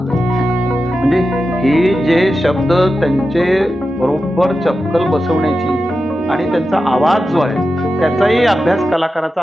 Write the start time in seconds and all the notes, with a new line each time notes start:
Already playing: C#3 G#3 A#3 B3 F#4
0.10 B1 F#4 B4
0.30 B5
0.39 B3
0.50 F#5
0.65 C#4
0.70 B4
0.92 B3 F4 B5
1.12 F#5
1.19 F#3
1.32 B4
1.48 B3
1.52 D#5
1.73 A#3 D#4 B5
1.94 B4
2.02 B3
2.15 F#5
2.29 F#2
2.35 D#5
2.55 C#2 C#4 D#4
2.77 C#5
2.84 G#3
2.98 G#4
3.12 A#3
3.19 C#4
3.39 G#3 C#4 C#5
3.61 G#4
3.69 F4
3.81 C#4
3.97 G#3
4.02 F4
4.23 F#3 C#5
4.44 C#4 F4
4.52 G#3
4.65 D#4 G#4
4.80 G#2
4.85 F4
5.06 F#2 F#4
5.27 F#5
5.35 A#3
5.48 C#5
5.64 B3
5.69 F#4
5.89 A#3 D#4 F#5
6.10 C#5
6.18 F#4
6.31 F#4
6.45 A#3
6.52 A#4
6.72 G#3 C#4 F#5
6.93 F#4
7.00 A#3
7.14 C#5
7.28 C#3
7.35 A#4
7.56 F#2 F#4
7.78 F#5
7.84 A#3
7.99 C#5
8.12 B3
8.18 F#4
8.38 A#3 D#4 F#5
8.59 C#5
8.66 F#4
8.78 F#4